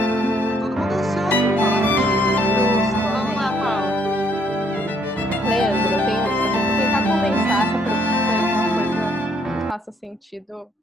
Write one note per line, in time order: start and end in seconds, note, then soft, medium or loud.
0.00 0.73 F2 medium
0.00 0.10 C3 medium
0.00 0.47 A3 loud
0.00 0.24 C4 medium
0.00 0.80 F4 medium
0.00 0.80 C5 medium
0.00 0.80 F5 medium
0.00 0.47 A5 loud
0.00 0.79 F6 medium
0.10 0.32 C3 medium
0.24 0.45 C4 medium
0.37 0.58 C3 medium
0.50 0.72 C4 medium
0.63 0.77 C3 medium
0.76 1.81 G2 loud
0.76 1.32 F3 medium
0.89 1.11 D3 medium
1.03 1.25 G3 medium
1.16 1.38 F4 medium
1.29 2.92 G3 loud
1.29 1.55 B3 loud
1.29 1.51 D5 medium
1.29 1.39 B5 loud
1.43 1.65 G4 medium
1.56 1.84 A3 loud
1.56 1.78 F5 medium
1.56 1.84 A5 loud
1.70 1.84 D6 medium
1.82 2.90 C2 medium
1.82 1.98 D4 loud
1.82 1.99 D6 loud
1.97 2.19 G2 medium
1.97 2.39 C4 medium
1.97 2.39 C6 loud
2.11 2.33 G3 medium
2.25 2.46 E4 medium
2.38 2.93 A3 loud
2.38 2.60 C5 medium
2.38 2.93 A5 loud
2.51 2.73 G4 medium
2.65 2.87 E5 medium
2.79 2.93 C6 medium
2.93 5.12 G2 medium
2.93 3.48 A3 medium
2.93 3.42 B3 medium
2.93 3.51 A5 medium
3.08 3.30 D3 soft
3.22 3.44 G3 medium
3.36 3.58 D4 soft
3.48 4.75 G3 medium
3.48 3.77 E4 medium
3.48 3.71 B4 medium
3.48 4.77 G5 medium
3.63 3.85 G4 medium
3.76 4.03 D4 medium
3.76 3.99 D5 medium
3.92 4.13 B5 soft
4.04 4.31 G4 medium
4.04 4.27 G4 medium
4.20 4.41 D4 medium
4.32 4.55 G3 medium
4.32 4.89 E4 medium
4.48 4.69 D3 soft
4.61 4.83 G3 medium
4.74 4.97 D3 soft
4.74 4.90 F3 medium
4.74 4.88 F5 medium
4.87 5.03 E3 medium
4.87 5.10 G3 medium
4.87 5.14 D4 medium
4.87 4.94 E5 medium
5.02 5.15 D3 medium
5.02 5.16 D3 soft
5.02 5.16 D5 medium
5.15 7.29 C2 medium
5.15 5.21 E3 loud
5.15 5.66 E4 medium
5.15 5.22 E5 loud
5.28 5.52 G2 medium
5.28 5.34 F3 medium
5.28 5.37 F5 medium
5.42 5.66 G3 medium
5.42 5.56 A3 medium
5.42 5.57 A5 loud
5.56 5.69 G3 medium
5.56 5.79 E4 medium
5.56 5.64 G5 medium
5.69 5.97 A3 medium
5.69 6.26 D4 medium
5.69 5.93 C5 medium
5.69 6.00 A5 loud
5.84 6.06 G4 medium
5.98 6.26 G3 medium
5.98 6.20 E5 medium
5.98 6.27 G5 medium
6.11 6.33 C6 medium
6.24 6.50 C4 medium
6.24 6.80 C4 medium
6.24 6.47 G4 medium
6.24 6.55 C6 loud
6.38 6.60 E4 medium
6.50 6.73 G3 medium
6.50 7.06 A3 medium
6.50 7.07 A5 loud
6.64 6.86 G2 medium
6.78 7.00 G3 medium
6.78 7.05 D4 medium
6.92 7.14 G2 medium
7.04 7.31 G3 medium
7.04 7.27 G3 medium
7.04 7.34 E4 medium
7.04 7.32 G5 medium
7.20 7.33 G2 medium
7.31 9.43 F2 medium
7.31 7.46 A3 loud
7.31 7.87 F4 medium
7.31 7.45 A5 loud
7.45 7.68 C3 medium
7.45 7.61 B3 medium
7.45 7.59 B5 loud
7.59 7.81 F3 medium
7.59 7.84 A3 medium
7.59 7.68 A5 medium
7.73 7.94 C4 medium
7.85 9.17 A3 medium
7.85 8.13 D4 medium
7.85 8.07 C5 medium
7.85 9.17 A5 loud
7.99 8.21 F4 medium
8.12 8.40 C4 medium
8.12 8.34 C5 medium
8.26 8.47 C6 medium
8.39 8.60 F4 medium
8.39 8.66 F4 medium
8.52 8.74 C4 medium
8.64 8.87 F3 medium
8.64 8.93 E4 medium
8.79 9.01 C3 medium
8.92 9.14 F3 medium
8.92 9.44 D4 medium
9.05 9.27 C3 medium
9.18 9.40 F3 medium
9.31 9.45 C3 medium
9.45 9.71 E2 medium
9.45 9.71 C4 medium
9.58 9.71 E3 medium